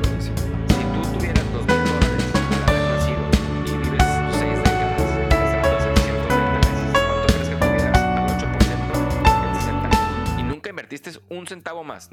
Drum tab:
CC |----------------|x---------------|----------------|----------------|
HH |x-x-x-xx--------|--x-x-xxx-x-x-x-|x-x-x-x-x-x-x-xx|x-x-x-xxx-x-x-x-|
SD |----o---o-oooooo|----o-------o---|----o-------o---|----o-------o---|
FT |--o----o--------|--o----o------o-|--o----o------oo|--o----o------o-|
BD |o---o---o---o---|o---o---o---o---|o---o---o---o---|o---o---o---o---|